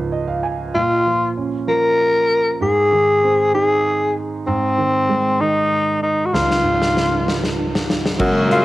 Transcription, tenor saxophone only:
0.75 1.33 F4 medium
1.69 2.57 A#4 medium
2.62 3.50 G#4 medium
3.54 4.20 G#4 medium
4.47 5.42 C4 medium
5.41 6.03 D#4 medium
6.03 6.28 D#4 medium
6.26 6.35 F#4 soft
6.34 7.58 F4 medium
8.53 8.65 F4 medium

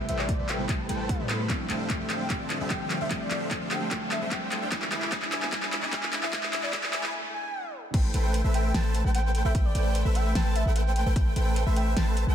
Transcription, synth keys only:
0.00 0.58 C3 loud
0.00 0.58 G3 medium
0.00 0.59 A3 medium
0.00 0.59 B3 medium
0.00 0.60 E4 loud
0.00 1.51 A4 medium
0.58 0.87 C3 medium
0.58 0.87 G3 medium
0.58 0.87 A3 medium
0.58 0.87 B3 medium
0.58 0.88 E4 loud
0.88 1.06 C3 medium
0.88 1.07 G3 medium
0.88 1.07 A3 medium
0.88 1.07 B3 medium
0.88 1.07 E4 medium
1.08 1.26 C3 medium
1.08 1.26 G3 medium
1.08 1.26 A3 medium
1.08 1.27 B3 medium
1.08 1.27 E4 loud
1.28 1.47 C3 medium
1.28 1.47 G3 medium
1.28 1.47 A3 medium
1.28 1.47 B3 medium
1.28 1.48 E4 medium
1.47 2.17 F3 medium
1.47 2.17 G3 medium
1.47 2.18 A3 medium
1.47 2.18 C4 medium
1.51 2.19 E4 loud
2.19 2.38 F3 medium
2.19 2.38 G3 medium
2.19 2.39 A3 medium
2.19 2.39 C4 medium
2.19 2.39 E4 medium
2.59 3.07 F3 medium
2.59 3.08 G3 medium
2.59 3.08 A3 medium
2.59 3.09 C4 medium
2.59 3.09 G4 medium
3.09 3.78 F3 medium
3.09 3.78 G3 medium
3.09 3.79 A3 medium
3.09 3.79 C4 medium
3.09 3.80 E4 medium
3.79 4.68 F3 medium
3.79 4.69 G3 medium
3.79 4.69 A3 medium
3.79 4.70 C4 medium
4.70 5.39 E3 loud
4.70 5.39 G#3 medium
4.70 5.40 B3 medium
4.70 5.40 D4 medium
4.74 5.41 E4 loud
5.41 5.60 E3 medium
5.41 5.61 G#3 medium
5.41 5.61 B3 medium
5.41 5.61 D4 medium
5.41 5.61 E4 medium
5.81 6.30 E3 medium
5.81 6.30 G#3 medium
5.81 6.31 B3 medium
5.81 6.31 D4 medium
5.85 6.32 E4 medium
6.31 7.00 E3 medium
6.31 7.01 G#3 medium
6.31 7.01 B3 medium
6.31 7.02 D4 medium
6.31 7.02 E4 loud
7.02 7.12 E3 medium
7.02 7.13 G#3 medium
7.02 7.13 B3 medium
7.02 7.14 D4 medium
7.06 7.14 E4 loud

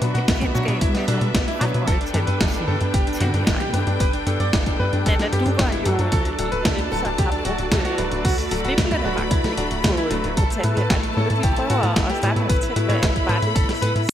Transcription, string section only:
0.00 6.08 D4 medium
0.00 1.84 F#4 medium
0.00 6.08 B4 medium
0.00 1.85 E5 medium
1.88 14.10 A4 medium
1.88 6.08 G5 medium
6.12 10.33 F#4 medium
6.12 10.33 D5 medium
6.12 8.23 A5 medium
8.25 10.35 B5 medium
10.37 14.10 E4 medium
10.37 14.10 B4 medium
10.37 12.47 A5 medium
12.50 14.10 B5 medium

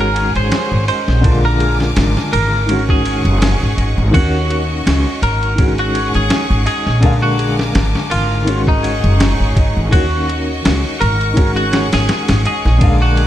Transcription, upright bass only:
0.00 0.32 G#1 medium
0.36 0.50 G#1 medium
0.72 0.86 G#1 loud
1.08 1.94 A#1 medium
1.97 2.14 G#1 loud
2.33 3.21 G#1 medium
3.25 3.56 F#1 loud
3.61 3.76 G#1 medium
3.77 3.95 G#1 medium
3.98 4.12 G#1 loud
4.15 4.83 D#2 medium
4.87 5.03 C#2 loud
5.22 6.10 G#1 medium
6.15 6.29 G#1 medium
6.50 6.65 G#1 loud
6.86 7.72 A#1 medium
7.76 7.93 G#1 loud
8.12 9.00 G#1 loud
9.04 9.35 F#1 loud
9.40 9.54 G#1 medium
9.57 9.74 G#1 medium
9.77 9.91 G#1 loud
9.93 10.62 D#2 loud
10.65 10.82 C#2 loud
11.01 11.89 G#1 medium
11.94 12.07 G#1 medium
12.29 12.43 G#1 loud
12.65 13.26 A#1 medium

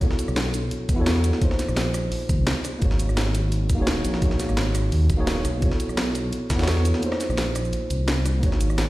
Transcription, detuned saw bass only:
0.28 0.70 B1 medium
0.89 1.05 E2 loud
1.06 1.32 E2 medium
1.68 2.10 A#1 medium
2.29 2.38 D#2 medium
2.39 2.54 C2 loud
2.82 3.77 G#1 loud
3.79 4.03 D#1 medium
4.05 4.47 A#1 loud
4.49 4.91 G#1 medium
4.92 5.08 D#2 medium
5.10 5.44 D#1 medium
5.45 5.70 B1 medium
5.89 6.31 B1 medium
6.50 6.66 E2 loud
6.67 6.93 E2 medium
7.29 7.72 A#1 medium
7.91 8.42 C2 medium
8.43 8.89 G#1 loud

